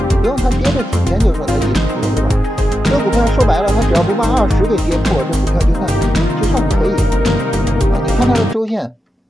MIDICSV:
0, 0, Header, 1, 6, 480
1, 0, Start_track
1, 0, Tempo, 550459
1, 1049, Time_signature, 4, 2, 24, 8
1, 7439, End_track
2, 0, Start_track
2, 0, Title_t, "Analog synth lead"
2, 0, Program_c, 0, 81
2, 0, Note_on_c, 0, 67, 95
2, 774, Note_off_c, 0, 67, 0
2, 1291, Note_on_c, 0, 65, 99
2, 1531, Note_on_c, 0, 63, 98
2, 1545, Note_off_c, 0, 65, 0
2, 2012, Note_on_c, 0, 68, 110
2, 2025, Note_off_c, 0, 63, 0
2, 2491, Note_off_c, 0, 68, 0
2, 2495, Note_on_c, 0, 70, 113
2, 2974, Note_on_c, 0, 68, 114
2, 2987, Note_off_c, 0, 70, 0
2, 3455, Note_on_c, 0, 65, 99
2, 3468, Note_off_c, 0, 68, 0
2, 3693, Note_on_c, 0, 63, 93
2, 3706, Note_off_c, 0, 65, 0
2, 4651, Note_off_c, 0, 63, 0
2, 5127, Note_on_c, 0, 67, 102
2, 5351, Note_off_c, 0, 67, 0
2, 5368, Note_on_c, 0, 65, 101
2, 5716, Note_off_c, 0, 65, 0
2, 5716, Note_on_c, 0, 63, 101
2, 5848, Note_on_c, 0, 70, 127
2, 5861, Note_off_c, 0, 63, 0
2, 6809, Note_on_c, 0, 67, 109
2, 6822, Note_off_c, 0, 70, 0
2, 7439, Note_off_c, 0, 67, 0
2, 7439, End_track
3, 0, Start_track
3, 0, Title_t, "Synth arpeggio sound"
3, 0, Program_c, 1, 84
3, 89, Note_on_c, 1, 60, 86
3, 203, Note_off_c, 1, 60, 0
3, 210, Note_on_c, 1, 65, 79
3, 299, Note_off_c, 1, 65, 0
3, 329, Note_on_c, 1, 72, 77
3, 419, Note_off_c, 1, 72, 0
3, 448, Note_on_c, 1, 60, 80
3, 539, Note_off_c, 1, 60, 0
3, 569, Note_on_c, 1, 53, 82
3, 659, Note_off_c, 1, 53, 0
3, 689, Note_on_c, 1, 65, 79
3, 779, Note_off_c, 1, 65, 0
3, 808, Note_on_c, 1, 60, 78
3, 923, Note_off_c, 1, 60, 0
3, 929, Note_on_c, 1, 65, 80
3, 1019, Note_off_c, 1, 65, 0
3, 1049, Note_on_c, 1, 51, 85
3, 1139, Note_off_c, 1, 51, 0
3, 1170, Note_on_c, 1, 63, 75
3, 1259, Note_off_c, 1, 63, 0
3, 1290, Note_on_c, 1, 60, 76
3, 1404, Note_off_c, 1, 60, 0
3, 1410, Note_on_c, 1, 63, 79
3, 1500, Note_off_c, 1, 63, 0
3, 1530, Note_on_c, 1, 72, 86
3, 1620, Note_off_c, 1, 72, 0
3, 1651, Note_on_c, 1, 60, 77
3, 1740, Note_off_c, 1, 60, 0
3, 1771, Note_on_c, 1, 51, 77
3, 1860, Note_off_c, 1, 51, 0
3, 1890, Note_on_c, 1, 63, 78
3, 1980, Note_off_c, 1, 63, 0
3, 2010, Note_on_c, 1, 60, 83
3, 2123, Note_off_c, 1, 60, 0
3, 2130, Note_on_c, 1, 63, 78
3, 2220, Note_off_c, 1, 63, 0
3, 2250, Note_on_c, 1, 72, 81
3, 2340, Note_off_c, 1, 72, 0
3, 2371, Note_on_c, 1, 60, 80
3, 2460, Note_off_c, 1, 60, 0
3, 2490, Note_on_c, 1, 51, 83
3, 2579, Note_off_c, 1, 51, 0
3, 2611, Note_on_c, 1, 63, 78
3, 2700, Note_off_c, 1, 63, 0
3, 2731, Note_on_c, 1, 60, 80
3, 2844, Note_off_c, 1, 60, 0
3, 2851, Note_on_c, 1, 63, 77
3, 2940, Note_off_c, 1, 63, 0
3, 2972, Note_on_c, 1, 72, 86
3, 3060, Note_off_c, 1, 72, 0
3, 3091, Note_on_c, 1, 60, 77
3, 3180, Note_off_c, 1, 60, 0
3, 3210, Note_on_c, 1, 51, 77
3, 3300, Note_off_c, 1, 51, 0
3, 3330, Note_on_c, 1, 63, 74
3, 3419, Note_off_c, 1, 63, 0
3, 3451, Note_on_c, 1, 60, 85
3, 3564, Note_off_c, 1, 60, 0
3, 3571, Note_on_c, 1, 63, 78
3, 3660, Note_off_c, 1, 63, 0
3, 3691, Note_on_c, 1, 72, 78
3, 3780, Note_off_c, 1, 72, 0
3, 3809, Note_on_c, 1, 60, 77
3, 3899, Note_off_c, 1, 60, 0
3, 3929, Note_on_c, 1, 51, 85
3, 4019, Note_off_c, 1, 51, 0
3, 4050, Note_on_c, 1, 63, 78
3, 4139, Note_off_c, 1, 63, 0
3, 4171, Note_on_c, 1, 60, 80
3, 4284, Note_off_c, 1, 60, 0
3, 4291, Note_on_c, 1, 63, 76
3, 4380, Note_off_c, 1, 63, 0
3, 4411, Note_on_c, 1, 72, 85
3, 4500, Note_off_c, 1, 72, 0
3, 4530, Note_on_c, 1, 60, 77
3, 4619, Note_off_c, 1, 60, 0
3, 4650, Note_on_c, 1, 51, 81
3, 4739, Note_off_c, 1, 51, 0
3, 4771, Note_on_c, 1, 63, 77
3, 4860, Note_off_c, 1, 63, 0
3, 4891, Note_on_c, 1, 58, 83
3, 5004, Note_off_c, 1, 58, 0
3, 5010, Note_on_c, 1, 60, 77
3, 5100, Note_off_c, 1, 60, 0
3, 5130, Note_on_c, 1, 67, 79
3, 5219, Note_off_c, 1, 67, 0
3, 5249, Note_on_c, 1, 58, 78
3, 5339, Note_off_c, 1, 58, 0
3, 5370, Note_on_c, 1, 51, 83
3, 5459, Note_off_c, 1, 51, 0
3, 5489, Note_on_c, 1, 60, 77
3, 5579, Note_off_c, 1, 60, 0
3, 5609, Note_on_c, 1, 58, 78
3, 5723, Note_off_c, 1, 58, 0
3, 5730, Note_on_c, 1, 60, 79
3, 5819, Note_off_c, 1, 60, 0
3, 5850, Note_on_c, 1, 67, 83
3, 5939, Note_off_c, 1, 67, 0
3, 5969, Note_on_c, 1, 58, 77
3, 6059, Note_off_c, 1, 58, 0
3, 6090, Note_on_c, 1, 51, 79
3, 6180, Note_off_c, 1, 51, 0
3, 6210, Note_on_c, 1, 60, 79
3, 6299, Note_off_c, 1, 60, 0
3, 6330, Note_on_c, 1, 58, 84
3, 6444, Note_off_c, 1, 58, 0
3, 6450, Note_on_c, 1, 60, 77
3, 6540, Note_off_c, 1, 60, 0
3, 6570, Note_on_c, 1, 67, 78
3, 6659, Note_off_c, 1, 67, 0
3, 6690, Note_on_c, 1, 58, 78
3, 6779, Note_off_c, 1, 58, 0
3, 6809, Note_on_c, 1, 51, 85
3, 6899, Note_off_c, 1, 51, 0
3, 6929, Note_on_c, 1, 60, 77
3, 7019, Note_off_c, 1, 60, 0
3, 7049, Note_on_c, 1, 58, 80
3, 7163, Note_off_c, 1, 58, 0
3, 7170, Note_on_c, 1, 60, 78
3, 7259, Note_off_c, 1, 60, 0
3, 7291, Note_on_c, 1, 67, 83
3, 7380, Note_off_c, 1, 67, 0
3, 7410, Note_on_c, 1, 58, 76
3, 7439, Note_off_c, 1, 58, 0
3, 7439, End_track
4, 0, Start_track
4, 0, Title_t, "Analog synth pad"
4, 0, Program_c, 2, 89
4, 0, Note_on_c, 2, 53, 85
4, 0, Note_on_c, 2, 55, 80
4, 0, Note_on_c, 2, 60, 96
4, 1014, Note_off_c, 2, 55, 0
4, 1014, Note_off_c, 2, 60, 0
4, 1015, Note_off_c, 2, 53, 0
4, 1051, Note_on_c, 2, 60, 96
4, 1052, Note_on_c, 2, 51, 85
4, 1052, Note_on_c, 2, 56, 80
4, 4855, Note_off_c, 2, 56, 0
4, 4855, Note_off_c, 2, 60, 0
4, 4888, Note_on_c, 2, 55, 83
4, 4888, Note_on_c, 2, 58, 80
4, 4889, Note_on_c, 2, 48, 88
4, 4889, Note_on_c, 2, 63, 95
4, 7439, Note_off_c, 2, 48, 0
4, 7439, Note_off_c, 2, 51, 0
4, 7439, Note_off_c, 2, 55, 0
4, 7439, Note_off_c, 2, 58, 0
4, 7439, Note_off_c, 2, 63, 0
4, 7439, End_track
5, 0, Start_track
5, 0, Title_t, "Analog synth bass"
5, 0, Program_c, 3, 38
5, 89, Note_on_c, 3, 41, 106
5, 191, Note_off_c, 3, 41, 0
5, 329, Note_on_c, 3, 29, 96
5, 431, Note_off_c, 3, 29, 0
5, 448, Note_on_c, 3, 29, 79
5, 550, Note_off_c, 3, 29, 0
5, 568, Note_on_c, 3, 29, 99
5, 670, Note_off_c, 3, 29, 0
5, 808, Note_on_c, 3, 41, 99
5, 910, Note_off_c, 3, 41, 0
5, 929, Note_on_c, 3, 29, 81
5, 1031, Note_off_c, 3, 29, 0
5, 1050, Note_on_c, 3, 32, 100
5, 1151, Note_off_c, 3, 32, 0
5, 1288, Note_on_c, 3, 32, 95
5, 1390, Note_off_c, 3, 32, 0
5, 1408, Note_on_c, 3, 32, 82
5, 1510, Note_off_c, 3, 32, 0
5, 1528, Note_on_c, 3, 32, 103
5, 1630, Note_off_c, 3, 32, 0
5, 1767, Note_on_c, 3, 32, 95
5, 1870, Note_off_c, 3, 32, 0
5, 1888, Note_on_c, 3, 32, 82
5, 1990, Note_off_c, 3, 32, 0
5, 2009, Note_on_c, 3, 44, 107
5, 2111, Note_off_c, 3, 44, 0
5, 2249, Note_on_c, 3, 32, 96
5, 2351, Note_off_c, 3, 32, 0
5, 2367, Note_on_c, 3, 32, 81
5, 2470, Note_off_c, 3, 32, 0
5, 2488, Note_on_c, 3, 32, 103
5, 2590, Note_off_c, 3, 32, 0
5, 2728, Note_on_c, 3, 32, 99
5, 2830, Note_off_c, 3, 32, 0
5, 2847, Note_on_c, 3, 32, 85
5, 2950, Note_off_c, 3, 32, 0
5, 2969, Note_on_c, 3, 32, 102
5, 3071, Note_off_c, 3, 32, 0
5, 3207, Note_on_c, 3, 32, 95
5, 3309, Note_off_c, 3, 32, 0
5, 3327, Note_on_c, 3, 32, 82
5, 3430, Note_off_c, 3, 32, 0
5, 3446, Note_on_c, 3, 32, 103
5, 3549, Note_off_c, 3, 32, 0
5, 3687, Note_on_c, 3, 32, 94
5, 3789, Note_off_c, 3, 32, 0
5, 3807, Note_on_c, 3, 32, 82
5, 3909, Note_off_c, 3, 32, 0
5, 3928, Note_on_c, 3, 44, 108
5, 4030, Note_off_c, 3, 44, 0
5, 4169, Note_on_c, 3, 32, 94
5, 4270, Note_off_c, 3, 32, 0
5, 4289, Note_on_c, 3, 32, 82
5, 4391, Note_off_c, 3, 32, 0
5, 4409, Note_on_c, 3, 32, 103
5, 4510, Note_off_c, 3, 32, 0
5, 4648, Note_on_c, 3, 32, 98
5, 4750, Note_off_c, 3, 32, 0
5, 4768, Note_on_c, 3, 32, 87
5, 4870, Note_off_c, 3, 32, 0
5, 4888, Note_on_c, 3, 31, 103
5, 4990, Note_off_c, 3, 31, 0
5, 5127, Note_on_c, 3, 31, 94
5, 5230, Note_off_c, 3, 31, 0
5, 5247, Note_on_c, 3, 31, 82
5, 5350, Note_off_c, 3, 31, 0
5, 5367, Note_on_c, 3, 31, 105
5, 5470, Note_off_c, 3, 31, 0
5, 5607, Note_on_c, 3, 31, 95
5, 5710, Note_off_c, 3, 31, 0
5, 5728, Note_on_c, 3, 31, 83
5, 5830, Note_off_c, 3, 31, 0
5, 5849, Note_on_c, 3, 43, 106
5, 5950, Note_off_c, 3, 43, 0
5, 6088, Note_on_c, 3, 31, 97
5, 6190, Note_off_c, 3, 31, 0
5, 6208, Note_on_c, 3, 31, 82
5, 6310, Note_off_c, 3, 31, 0
5, 6328, Note_on_c, 3, 31, 100
5, 6430, Note_off_c, 3, 31, 0
5, 6567, Note_on_c, 3, 31, 98
5, 6670, Note_off_c, 3, 31, 0
5, 6688, Note_on_c, 3, 31, 87
5, 6790, Note_off_c, 3, 31, 0
5, 6808, Note_on_c, 3, 31, 101
5, 6910, Note_off_c, 3, 31, 0
5, 7048, Note_on_c, 3, 31, 96
5, 7150, Note_off_c, 3, 31, 0
5, 7167, Note_on_c, 3, 31, 81
5, 7270, Note_off_c, 3, 31, 0
5, 7287, Note_on_c, 3, 31, 108
5, 7390, Note_off_c, 3, 31, 0
5, 7439, End_track
6, 0, Start_track
6, 0, Title_t, "Drums"
6, 89, Note_on_c, 9, 36, 123
6, 90, Note_on_c, 9, 42, 93
6, 90, Note_on_c, 9, 69, 40
6, 177, Note_off_c, 9, 36, 0
6, 177, Note_off_c, 9, 42, 0
6, 177, Note_off_c, 9, 69, 0
6, 210, Note_on_c, 9, 69, 20
6, 297, Note_off_c, 9, 69, 0
6, 330, Note_on_c, 9, 36, 65
6, 330, Note_on_c, 9, 46, 78
6, 330, Note_on_c, 9, 69, 69
6, 417, Note_off_c, 9, 36, 0
6, 417, Note_off_c, 9, 46, 0
6, 417, Note_off_c, 9, 69, 0
6, 450, Note_on_c, 9, 38, 37
6, 450, Note_on_c, 9, 42, 65
6, 450, Note_on_c, 9, 69, 29
6, 537, Note_off_c, 9, 38, 0
6, 537, Note_off_c, 9, 42, 0
6, 537, Note_off_c, 9, 69, 0
6, 570, Note_on_c, 9, 38, 125
6, 570, Note_on_c, 9, 42, 93
6, 570, Note_on_c, 9, 69, 39
6, 657, Note_off_c, 9, 38, 0
6, 657, Note_off_c, 9, 42, 0
6, 657, Note_off_c, 9, 69, 0
6, 690, Note_on_c, 9, 69, 19
6, 777, Note_off_c, 9, 69, 0
6, 810, Note_on_c, 9, 46, 73
6, 810, Note_on_c, 9, 69, 67
6, 897, Note_off_c, 9, 46, 0
6, 897, Note_off_c, 9, 69, 0
6, 930, Note_on_c, 9, 42, 64
6, 930, Note_on_c, 9, 69, 29
6, 1017, Note_off_c, 9, 42, 0
6, 1017, Note_off_c, 9, 69, 0
6, 1050, Note_on_c, 9, 36, 120
6, 1050, Note_on_c, 9, 42, 92
6, 1050, Note_on_c, 9, 69, 41
6, 1137, Note_off_c, 9, 36, 0
6, 1137, Note_off_c, 9, 42, 0
6, 1137, Note_off_c, 9, 69, 0
6, 1170, Note_on_c, 9, 69, 21
6, 1257, Note_off_c, 9, 69, 0
6, 1290, Note_on_c, 9, 46, 75
6, 1290, Note_on_c, 9, 69, 70
6, 1377, Note_off_c, 9, 46, 0
6, 1377, Note_off_c, 9, 69, 0
6, 1410, Note_on_c, 9, 38, 38
6, 1410, Note_on_c, 9, 42, 64
6, 1410, Note_on_c, 9, 69, 30
6, 1497, Note_off_c, 9, 38, 0
6, 1497, Note_off_c, 9, 42, 0
6, 1497, Note_off_c, 9, 69, 0
6, 1530, Note_on_c, 9, 38, 123
6, 1530, Note_on_c, 9, 42, 92
6, 1530, Note_on_c, 9, 69, 40
6, 1617, Note_off_c, 9, 38, 0
6, 1617, Note_off_c, 9, 42, 0
6, 1617, Note_off_c, 9, 69, 0
6, 1650, Note_on_c, 9, 69, 20
6, 1737, Note_off_c, 9, 69, 0
6, 1770, Note_on_c, 9, 46, 76
6, 1770, Note_on_c, 9, 69, 69
6, 1857, Note_off_c, 9, 46, 0
6, 1857, Note_off_c, 9, 69, 0
6, 1890, Note_on_c, 9, 42, 66
6, 1890, Note_on_c, 9, 69, 30
6, 1977, Note_off_c, 9, 42, 0
6, 1977, Note_off_c, 9, 69, 0
6, 2010, Note_on_c, 9, 36, 121
6, 2010, Note_on_c, 9, 42, 91
6, 2010, Note_on_c, 9, 69, 41
6, 2097, Note_off_c, 9, 36, 0
6, 2098, Note_off_c, 9, 42, 0
6, 2098, Note_off_c, 9, 69, 0
6, 2130, Note_on_c, 9, 69, 20
6, 2217, Note_off_c, 9, 69, 0
6, 2250, Note_on_c, 9, 36, 109
6, 2250, Note_on_c, 9, 46, 79
6, 2250, Note_on_c, 9, 69, 70
6, 2337, Note_off_c, 9, 36, 0
6, 2337, Note_off_c, 9, 46, 0
6, 2337, Note_off_c, 9, 69, 0
6, 2369, Note_on_c, 9, 42, 64
6, 2369, Note_on_c, 9, 69, 30
6, 2457, Note_off_c, 9, 42, 0
6, 2457, Note_off_c, 9, 69, 0
6, 2489, Note_on_c, 9, 38, 124
6, 2489, Note_on_c, 9, 42, 89
6, 2489, Note_on_c, 9, 69, 41
6, 2577, Note_off_c, 9, 38, 0
6, 2577, Note_off_c, 9, 42, 0
6, 2577, Note_off_c, 9, 69, 0
6, 2609, Note_on_c, 9, 69, 19
6, 2696, Note_off_c, 9, 69, 0
6, 2729, Note_on_c, 9, 46, 76
6, 2729, Note_on_c, 9, 69, 69
6, 2816, Note_off_c, 9, 46, 0
6, 2816, Note_off_c, 9, 69, 0
6, 2850, Note_on_c, 9, 42, 63
6, 2850, Note_on_c, 9, 69, 30
6, 2937, Note_off_c, 9, 42, 0
6, 2937, Note_off_c, 9, 69, 0
6, 2969, Note_on_c, 9, 36, 116
6, 2969, Note_on_c, 9, 42, 89
6, 2969, Note_on_c, 9, 69, 42
6, 3056, Note_off_c, 9, 42, 0
6, 3056, Note_off_c, 9, 69, 0
6, 3057, Note_off_c, 9, 36, 0
6, 3089, Note_on_c, 9, 69, 21
6, 3176, Note_off_c, 9, 69, 0
6, 3210, Note_on_c, 9, 46, 77
6, 3210, Note_on_c, 9, 69, 74
6, 3297, Note_off_c, 9, 46, 0
6, 3297, Note_off_c, 9, 69, 0
6, 3329, Note_on_c, 9, 38, 36
6, 3329, Note_on_c, 9, 42, 65
6, 3329, Note_on_c, 9, 69, 32
6, 3416, Note_off_c, 9, 38, 0
6, 3416, Note_off_c, 9, 42, 0
6, 3416, Note_off_c, 9, 69, 0
6, 3450, Note_on_c, 9, 38, 117
6, 3450, Note_on_c, 9, 42, 91
6, 3450, Note_on_c, 9, 69, 42
6, 3537, Note_off_c, 9, 38, 0
6, 3537, Note_off_c, 9, 42, 0
6, 3537, Note_off_c, 9, 69, 0
6, 3570, Note_on_c, 9, 69, 20
6, 3657, Note_off_c, 9, 69, 0
6, 3690, Note_on_c, 9, 46, 76
6, 3690, Note_on_c, 9, 69, 74
6, 3777, Note_off_c, 9, 46, 0
6, 3777, Note_off_c, 9, 69, 0
6, 3809, Note_on_c, 9, 42, 65
6, 3809, Note_on_c, 9, 69, 31
6, 3896, Note_off_c, 9, 42, 0
6, 3896, Note_off_c, 9, 69, 0
6, 3929, Note_on_c, 9, 36, 117
6, 3930, Note_on_c, 9, 42, 89
6, 3930, Note_on_c, 9, 69, 43
6, 4016, Note_off_c, 9, 36, 0
6, 4017, Note_off_c, 9, 42, 0
6, 4017, Note_off_c, 9, 69, 0
6, 4049, Note_on_c, 9, 69, 21
6, 4137, Note_off_c, 9, 69, 0
6, 4169, Note_on_c, 9, 36, 63
6, 4169, Note_on_c, 9, 46, 82
6, 4169, Note_on_c, 9, 69, 75
6, 4256, Note_off_c, 9, 36, 0
6, 4256, Note_off_c, 9, 46, 0
6, 4256, Note_off_c, 9, 69, 0
6, 4288, Note_on_c, 9, 38, 36
6, 4288, Note_on_c, 9, 42, 62
6, 4288, Note_on_c, 9, 69, 30
6, 4375, Note_off_c, 9, 38, 0
6, 4375, Note_off_c, 9, 42, 0
6, 4375, Note_off_c, 9, 69, 0
6, 4409, Note_on_c, 9, 38, 115
6, 4409, Note_on_c, 9, 42, 90
6, 4409, Note_on_c, 9, 69, 41
6, 4496, Note_off_c, 9, 38, 0
6, 4496, Note_off_c, 9, 42, 0
6, 4496, Note_off_c, 9, 69, 0
6, 4528, Note_on_c, 9, 69, 21
6, 4616, Note_off_c, 9, 69, 0
6, 4648, Note_on_c, 9, 46, 78
6, 4648, Note_on_c, 9, 69, 74
6, 4736, Note_off_c, 9, 46, 0
6, 4736, Note_off_c, 9, 69, 0
6, 4768, Note_on_c, 9, 42, 61
6, 4768, Note_on_c, 9, 69, 31
6, 4856, Note_off_c, 9, 42, 0
6, 4856, Note_off_c, 9, 69, 0
6, 4889, Note_on_c, 9, 36, 115
6, 4889, Note_on_c, 9, 42, 92
6, 4889, Note_on_c, 9, 69, 43
6, 4976, Note_off_c, 9, 36, 0
6, 4976, Note_off_c, 9, 42, 0
6, 4976, Note_off_c, 9, 69, 0
6, 5009, Note_on_c, 9, 69, 22
6, 5096, Note_off_c, 9, 69, 0
6, 5128, Note_on_c, 9, 46, 83
6, 5128, Note_on_c, 9, 69, 73
6, 5216, Note_off_c, 9, 46, 0
6, 5216, Note_off_c, 9, 69, 0
6, 5248, Note_on_c, 9, 38, 35
6, 5248, Note_on_c, 9, 42, 65
6, 5248, Note_on_c, 9, 69, 33
6, 5336, Note_off_c, 9, 38, 0
6, 5336, Note_off_c, 9, 42, 0
6, 5336, Note_off_c, 9, 69, 0
6, 5368, Note_on_c, 9, 38, 117
6, 5368, Note_on_c, 9, 42, 93
6, 5368, Note_on_c, 9, 69, 42
6, 5455, Note_off_c, 9, 38, 0
6, 5455, Note_off_c, 9, 42, 0
6, 5455, Note_off_c, 9, 69, 0
6, 5488, Note_on_c, 9, 69, 21
6, 5576, Note_off_c, 9, 69, 0
6, 5608, Note_on_c, 9, 46, 81
6, 5608, Note_on_c, 9, 69, 75
6, 5695, Note_off_c, 9, 46, 0
6, 5695, Note_off_c, 9, 69, 0
6, 5728, Note_on_c, 9, 42, 66
6, 5728, Note_on_c, 9, 69, 33
6, 5815, Note_off_c, 9, 42, 0
6, 5815, Note_off_c, 9, 69, 0
6, 5848, Note_on_c, 9, 36, 112
6, 5848, Note_on_c, 9, 42, 93
6, 5848, Note_on_c, 9, 69, 43
6, 5935, Note_off_c, 9, 42, 0
6, 5935, Note_off_c, 9, 69, 0
6, 5936, Note_off_c, 9, 36, 0
6, 5969, Note_on_c, 9, 69, 21
6, 6056, Note_off_c, 9, 69, 0
6, 6088, Note_on_c, 9, 36, 105
6, 6088, Note_on_c, 9, 46, 84
6, 6088, Note_on_c, 9, 69, 74
6, 6175, Note_off_c, 9, 46, 0
6, 6175, Note_off_c, 9, 69, 0
6, 6176, Note_off_c, 9, 36, 0
6, 6208, Note_on_c, 9, 42, 65
6, 6208, Note_on_c, 9, 69, 31
6, 6295, Note_off_c, 9, 42, 0
6, 6295, Note_off_c, 9, 69, 0
6, 6328, Note_on_c, 9, 38, 115
6, 6328, Note_on_c, 9, 42, 91
6, 6328, Note_on_c, 9, 69, 42
6, 6415, Note_off_c, 9, 38, 0
6, 6415, Note_off_c, 9, 42, 0
6, 6415, Note_off_c, 9, 69, 0
6, 6448, Note_on_c, 9, 69, 21
6, 6535, Note_off_c, 9, 69, 0
6, 6567, Note_on_c, 9, 46, 81
6, 6567, Note_on_c, 9, 69, 73
6, 6655, Note_off_c, 9, 46, 0
6, 6655, Note_off_c, 9, 69, 0
6, 6688, Note_on_c, 9, 42, 65
6, 6688, Note_on_c, 9, 69, 31
6, 6775, Note_off_c, 9, 42, 0
6, 6775, Note_off_c, 9, 69, 0
6, 6808, Note_on_c, 9, 36, 116
6, 6808, Note_on_c, 9, 42, 96
6, 6808, Note_on_c, 9, 69, 42
6, 6895, Note_off_c, 9, 36, 0
6, 6895, Note_off_c, 9, 42, 0
6, 6895, Note_off_c, 9, 69, 0
6, 6928, Note_on_c, 9, 69, 21
6, 7015, Note_off_c, 9, 69, 0
6, 7048, Note_on_c, 9, 46, 83
6, 7048, Note_on_c, 9, 69, 71
6, 7135, Note_off_c, 9, 46, 0
6, 7135, Note_off_c, 9, 69, 0
6, 7168, Note_on_c, 9, 38, 36
6, 7168, Note_on_c, 9, 42, 70
6, 7168, Note_on_c, 9, 69, 31
6, 7256, Note_off_c, 9, 38, 0
6, 7256, Note_off_c, 9, 42, 0
6, 7256, Note_off_c, 9, 69, 0
6, 7288, Note_on_c, 9, 38, 117
6, 7288, Note_on_c, 9, 42, 99
6, 7288, Note_on_c, 9, 69, 42
6, 7375, Note_off_c, 9, 38, 0
6, 7375, Note_off_c, 9, 42, 0
6, 7375, Note_off_c, 9, 69, 0
6, 7408, Note_on_c, 9, 69, 20
6, 7439, Note_off_c, 9, 69, 0
6, 7439, End_track
0, 0, End_of_file